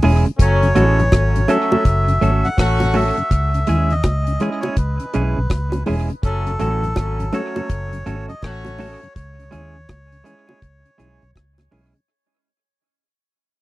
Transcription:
0.02 E1 E3 G#3 C#4 E4 G#4, open hi-hat, low bongo
0.26 C#3, muted clean electric guitar stroke, closed hi-hat
0.38 F#1 F#3 A3 C#4 C#5, kick, closed hi-hat
0.63 F#2 C#3, closed hi-hat
0.75 A1 E3 F#3 G#3 A3 B3 C#4 F#4 A4, closed hi-hat
0.99 F#2 C#3, closed hi-hat
1.12 G#1 F#3 A3 C#4, kick, cross-stick, closed hi-hat, high bongo
1.36 F#2 C#3, closed hi-hat
1.48 F#3 A3 C#4 F#4 A4 E5, closed hi-hat, low bongo
1.72 F#2 C#3 A3 C#4 F#4 A4, high bongo
1.85 F#1, kick, closed hi-hat
2.08 F#2 C#3, closed hi-hat
2.21 G#1 F#3 A3 C#4 F#4 A4, closed hi-hat
2.45 F#2 C#3 F#5, closed hi-hat
2.57 A1 A3 C#4 F#4, kick, cross-stick, closed hi-hat, high bongo
2.80 F#2 C#3, closed hi-hat, high bongo
2.94 F#3 A3 C#4 F#4 A4 E5, open hi-hat, low bongo
3.17 F#2 C#3, muted clean electric guitar stroke, closed hi-hat
3.31 C#2, kick, closed hi-hat
3.54 C#3, closed hi-hat
3.67 D#2 E3 G#3 C#4 E4 G#4, closed hi-hat
3.90 C#3 D#5, closed hi-hat
4.03 C#2, kick, cross-stick, closed hi-hat, high bongo
4.27 C#3, closed hi-hat
4.40 E3 G#3 C#4 E4 G#4 C#5, closed hi-hat, low bongo
4.51 D#5
4.60 C#5, closed hi-hat, high bongo
4.64 C#3 G#3 C#4 E4 G#4
4.77 C#2 B4, kick, closed hi-hat
5.00 C#3, closed hi-hat
5.13 B1 E3 G#3 C#4 E4 G#4, closed hi-hat
5.37 B1 C#3
5.50 C#2, kick, cross-stick, closed hi-hat, high bongo
5.72 C#3, closed hi-hat, high bongo
5.86 E1 E3 G#3 C#4 E4 G#4, open hi-hat, low bongo
6.10 C#3, muted clean electric guitar stroke, closed hi-hat
6.23 F#1 F#3 A3 C#4 A4, kick, closed hi-hat
6.47 F#2 C#3, closed hi-hat
6.59 A1 E3 F#3 A3 B3 C#4 F#4 A4, closed hi-hat
6.83 F#2 C#3, closed hi-hat
6.96 G#1 F#3 A3 C#4, kick, cross-stick, closed hi-hat, high bongo
7.20 F#2 C#3, closed hi-hat
7.33 F#3 A3 C#4 F#4 A4 C#5, closed hi-hat, low bongo
7.56 F#2 C#3 A3 C#4 F#4 A4, closed hi-hat, high bongo
7.69 F#1, kick, closed hi-hat
7.93 F#2 C#3, closed hi-hat
8.06 G#1 F#3 A3 C#4 F#4 A4, closed hi-hat
8.29 F#2 C#3 D#5, closed hi-hat
8.42 A1 A3 C#4 F#4 C#5, kick, cross-stick, closed hi-hat, high bongo
8.65 F#2 C#3, closed hi-hat, high bongo
8.78 F#3 A3 C#4 F#4 A4, open hi-hat, low bongo
9.01 F#2 C#3, muted clean electric guitar stroke, closed hi-hat
9.15 C#2 C#5, kick, closed hi-hat
9.39 C#3, closed hi-hat
9.51 D#2 E3 G#3 C#4 E4 G#4, closed hi-hat, high bongo
9.75 C#3
9.89 C#2, kick, cross-stick, closed hi-hat, high bongo
10.12 C#3, closed hi-hat
10.24 E3 G#3 C#4 E4 G#4, closed hi-hat, low bongo
10.47 C#3 G#3 C#4 E4 G#4, high bongo
10.62 C#2, kick, closed hi-hat
10.85 C#3, closed hi-hat
10.98 B1 E3 G#3 C#4 E4 G#4, closed hi-hat, high bongo
11.22 B1 C#3, closed hi-hat
11.35 C#2, kick, cross-stick, closed hi-hat, high bongo
11.58 C#3, cross-stick, closed hi-hat, high bongo
11.71 B1 E3 G#3 C#4 E4 G#4, open hi-hat, low bongo
11.94 C#3, muted clean electric guitar stroke, closed hi-hat

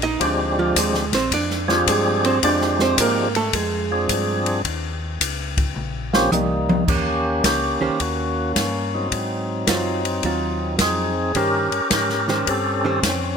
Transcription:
Already playing: A#1
0.02 D#4 D#5, ride
0.20 D2 F3 G#3 C4 D4 G4 D5, kick, ride
0.59 F3 F4
0.75 D#2 G#3 G#4, kick, hi-hat pedal, ride
0.94 D2, snare
1.12 A#1 C4 C5, snare, ride
1.31 F2 D4 D5, kick, ride
1.50 snare
1.68 F3 C4 D4 F4 G4 G#4, snare
1.86 G2 G#3 G#4, kick, hi-hat pedal, ride
2.25 C4 C5, ride
2.42 F2 F3 G#3 C4 D4 G4 D5, kick, ride
2.61 snare
2.79 C4 C5, snare
2.97 G#2 A#3 A#4, kick, hi-hat pedal, ride
3.35 A3 A4, ride
3.53 F2 G#3 G#4, kick, ride
3.91 F3 C4 D4 G#4
4.09 G2, kick, hi-hat pedal, ride
4.46 ride
4.65 D#2, kick, ride
5.20 C#2, kick, hi-hat pedal, ride
5.57 kick, ride
5.75 A#1, mid tom
6.13 F3 A#3 C4 C#4 G4, snare
6.31 C2 G3 A#3 D#4, hi-hat pedal, high tom
6.69 high tom
6.88 D#2 A#3 C#4 G4, kick, crash
7.44 C#2 A#3 C#4 G4, kick, snare, hi-hat pedal, ride
7.81 C#2 D#3 C#4 G4 C5
7.99 D#2 A#3 C#4 F#4, kick, ride
8.56 G2, kick, snare, hi-hat pedal, ride
8.94 F#3 C4 D#4
9.11 G#2, kick, ride
9.67 F#2 F#3 C4 F4, kick, snare, hi-hat pedal, ride
10.05 ride
10.23 D#2 F#3 C4 F4, kick, ride
10.79 F2 C4 D#4 G#4, kick, snare, hi-hat pedal, ride
11.34 G2 D#3 C#4 G4 A#4 C5, kick, ride
11.71 G2, ride
11.90 G#2 C#4 G4 A#4, kick, snare, hi-hat pedal, ride
12.10 snare
12.28 D#3 C#4 G4 C5, snare
12.46 G2 C4 C#4 A4, kick, ride
12.85 D#3 C#4 G4 C5
13.03 F2, kick, snare, hi-hat pedal, ride

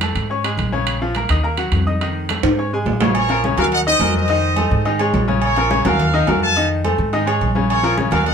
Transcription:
0.01 A3 A4 A5, high conga, high timbale
0.15 G#2, high conga, high timbale
0.30 C#4 C#5 C#6, high conga
0.44 G#3 G#4 G#5, high conga, high timbale
0.57 A#1, high conga, high timbale
0.72 C#3 C#4 C#5, high conga
0.87 high conga, high timbale
1.01 F3 F4 F5, high conga
1.15 A#3 A#4 A#5, high conga, high timbale
1.29 D#2 D#4 D#5 D#6, high conga, low conga, high timbale
1.43 A#3 A#4 A#5, high conga
1.58 F#3 F#4 F#5, high timbale
1.72 F2, high conga, high timbale
1.87 D#4 D#5 D#6, high conga
2.01 D#3 D#4 D#5, high conga, high timbale
2.16 high conga
2.29 A3 A4 A5, high conga, high timbale
2.43 G#2, high timbale
2.58 C#4 C#5 C#6, high conga
2.72 G#3 G#4 G#5, high conga
2.86 A#1, high conga, low timbale
3.01 C#3 C#4 C#5, high conga, low timbale
3.15 A#4 C#5, low agogo
3.29 F3 F4 A#4, low agogo
3.44 C#3 C#4 C#5, high conga
3.57 D#2 F#3 F#4 A#4 C#5 F5, high conga, low conga, low agogo
3.72 D#5 F#5, high conga, low agogo
3.86 D#3 D#4 C5 D#5, high conga
3.99 F2 F#3 F#4 A#4, high conga, low timbale, low agogo
4.14 C5 D#5, high conga
4.28 D#3 D#4 D#5, low agogo
4.43 high conga
4.56 A3 A4 C5, high conga, low agogo
4.71 G#2, high conga
4.85 D#3 D#4 D#5, high conga, low agogo
4.99 G#3 G#4 C#5, high conga, low agogo
5.14 A#1, high conga, low timbale, low agogo
5.28 C#3 C#4 C#5, high conga
5.42 A#4 C#5, high conga, low agogo
5.56 F3 F4 A#4, low agogo
5.71 C#3 C#4 C#5, high conga
5.85 D#2 F#3 F#4 A#4 F5, high conga, low conga, low agogo
6.00 high conga, low conga, low agogo
6.14 D#3 D#4 D#5, high conga
6.27 F2 F#3 F#4 A#4, high conga, low timbale, low agogo
6.42 F5 A5, high conga
6.56 D#3 D#4 D#5, high conga, low agogo
6.71 high conga
6.84 A3 A4 C5, high conga, low agogo
6.98 G#2, high conga
7.13 D#3 D#4 D#5, high conga, low agogo
7.26 G#3 G#4 C#5, high conga, low agogo
7.41 A#1, high conga, low agogo
7.55 C#3 C#4 C#5, high conga
7.70 A#4 C#5, high conga, low agogo
7.83 F3 F4 A#4, high conga, low agogo
7.97 C#3 C#4 C#5, high conga
8.11 D#2 F#3 F#4 A#4 C#5 F5, high conga, low conga, low agogo
8.24 D#5 F#5, high conga, low conga, low agogo

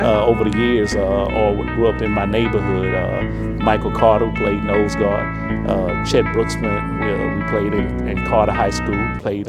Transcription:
Already playing: B1 B2 A3 D#4 A4
0.14 B3
0.54 D#4
0.92 B1 B2 B3
1.29 A4
1.68 D#4
2.06 A4
2.45 B3
2.83 D#4
3.20 A1 A2 A3 C#4
3.61 A4
3.99 E4
4.36 A4
4.74 C#4
5.11 E4
5.50 A1 A2 F#3
5.89 A4
6.26 E4
6.64 A4
7.02 C#4
7.41 E4
7.78 B1 B2 A3 D#4
8.17 A4
8.55 D#4
8.93 A4

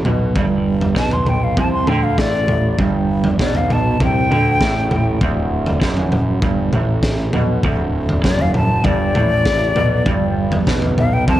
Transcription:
0.05 B1 B2, floor tom, mid tom
0.36 G1 G2, kick, floor tom
0.81 floor tom
0.96 B1 B2 A5, kick, snare
1.11 C6, floor tom
1.26 G5, floor tom, mid tom
1.44 F5
1.57 C2 C3 A5, kick, floor tom
1.73 C6
1.87 D2 D3 G5, floor tom, mid tom
2.03 F5
2.18 A1 A2 D5, kick, snare
2.48 floor tom, mid tom
2.79 G1 G2, kick, floor tom
3.24 floor tom
3.39 B1 B2 D5, kick, snare
3.55 F5, floor tom
3.70 A5, floor tom, mid tom
4.00 C2 C3 G5, kick, floor tom, mid tom
4.29 D2 D3, floor tom, mid tom
4.61 A1 A2, kick, snare
4.91 floor tom, mid tom
5.21 D1 D2, kick, floor tom
5.66 floor tom
5.81 F#1 F#2, kick, snare
5.97 floor tom
6.12 floor tom, mid tom
6.42 G1 G2, kick, floor tom
6.73 A1 A2, floor tom, mid tom
7.03 kick, snare
7.33 B1 B2, floor tom, mid tom
7.63 D1 D2, kick, floor tom
8.09 floor tom
8.24 F#1 F#2 D5, kick, snare
8.39 F5, floor tom
8.54 A5, floor tom, mid tom
8.84 G1 G2 D5, kick, floor tom
9.14 A1 A2, floor tom, mid tom
9.46 kick, snare
9.75 B1 B2, floor tom, mid tom
10.06 G1 G2, kick, floor tom
10.52 floor tom
10.67 B1 B2, kick, snare
10.82 floor tom
10.98 F5, floor tom, mid tom
11.13 G5
11.27 C2 C3 A5, kick, floor tom

